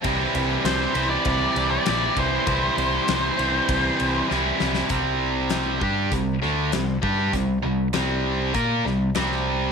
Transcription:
<<
  \new Staff \with { instrumentName = "Lead electric guitar" } { \time 4/4 \key c \mixolydian \tempo 4 = 99 r4 c''8. d''4 d''8. c''8~ | c''2. r4 | r1 | r1 | }
  \new Staff \with { instrumentName = "Distorted electric guitar" } { \clef bass \time 4/4 \key c \mixolydian <c e g c' e'>4. <c e g c' e'>4. <c e g c' e'>4 | <c e g c' e'>4. <c e g c' e'>4. <c e g c' e'>4 | <c g c'>4. <g d' g'>8 <c g>8 <d a d'>8 <c g>8 <g d' g'>8 | <c g>8 <c g>8 <c g c'>4 <bes f' bes'>8 <c g>8 <c g c'>4 | }
  \new Staff \with { instrumentName = "Picked electric bass" } { \clef bass \time 4/4 \key c \mixolydian c,8 c,8 c,8 c,8 c,8 c,8 bes,,8 c,8 | c,8 c,8 c,8 c,8 c,8 c,8 c,8 c,8 | c,4. g,8 c,8 d,8 c,8 g,8 | c,8 c,8 c,4 bes,8 c,8 c,4 | }
  \new DrumStaff \with { instrumentName = "Drums" } \drummode { \time 4/4 <bd cymr>8 cymr8 <cymr sn>8 cymr8 <bd cymr>8 cymr8 <cymr sn>8 <bd cymr>8 | <bd cymr>8 cymr8 <cymr sn>8 cymr8 <bd cymr>8 cymr8 sn8 sn16 sn16 | <hh bd>4 <hh sn>8 bd8 <hh bd>8 sn8 <hh sn>8 bd8 | <hh bd>4 <hh sn>4 <hh bd>8 sn8 <hh sn>16 sn8. | }
>>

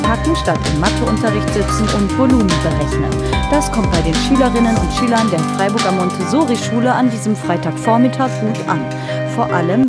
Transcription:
<<
  \new Staff \with { instrumentName = "Synth bell" } { \time 4/4 \key c \minor \tempo 4 = 146 c'''4 r4. d'''8 r4 | ees'''2 c'''4 r4 | b''4 r4. c'''8 r4 | d'''2 d'''2 |
r1 | r1 | }
  \new Staff \with { instrumentName = "Synth keys" } { \time 4/4 \key c \minor ees''2 ees'4 ees''4~ | ees''4 ees'4 ees''4 g'4 | g''2 b4 g''4~ | g''4 b4 g''4 d'4 |
ees''2 ees'4 ees''4~ | ees''4 ees'4 ees''4 g'4 | }
  \new Staff \with { instrumentName = "String section" } { \time 4/4 \key c \minor <g ees' c'' g''>1~ | <g ees' c'' g''>1 | <g d' b' g''>1~ | <g d' b' g''>1 |
<g ees' c'' g''>1~ | <g ees' c'' g''>1 | }
  \new Staff \with { instrumentName = "Harp" } { \clef bass \time 4/4 \key c \minor c8 ees8 c4 c8 c'8 c8 ees'8 | c8 ees8 c4 c8 c'8 c8 ees'8 | g,8 d8 g,4 g,8 b8 g,8 d'8 | g,8 d8 g,4 g,8 b8 g,8 d'8 |
c8 ees8 c4 c8 c'8 c8 ees'8 | c8 ees8 c4 c8 c'8 c8 ees'8 | }
  \new Staff \with { instrumentName = "808-style bass" } { \clef bass \time 4/4 \key c \minor c,4 ees16 c,16 c,4~ c,16 c16. c,16. c,8~ | c,4 g,8 c,16 c,8. c,4 c,8 | g,,4~ g,,16 g,,16 g,,2 g,,8 | r1 |
r1 | r1 | }
  \new DrumStaff \with { instrumentName = "Drums" } \drummode { \time 4/4 <hh bd>16 hh16 hh16 hh16 hh16 bd16 <hc hh bd sn>16 hh16 <hc hh sn>16 hh16 hh16 hh16 \tuplet 3/2 { hh16 r16 r16 <hh bd>16 hh16 hh16 } | hh16 hh16 <hc hh sn>16 hh16 hh8 <hho bd>16 <hh bd>16 <hc hh sn>16 hh16 <hh bd>16 hh16 \tuplet 3/2 { hh16 r16 r16 <hh bd>16 hh16 hh16 } | <hh bd>16 hh16 hh16 hh16 hh16 bd16 <hc hh bd sn>16 hh16 <hc hh sn>16 hh16 hh16 hh16 \tuplet 3/2 { hh16 r16 r16 <hh bd>16 hh16 hh16 } | hh16 hh16 <hc hh sn>16 hh16 hh32 hh32 hh32 hh32 hh16 hh16 <hc hh sn>16 hh16 hh16 hh16 \tuplet 3/2 { hh16 r16 r16 hh16 hh16 hh16 } |
r4 r4 r4 r4 | r4 r4 r4 r4 | }
>>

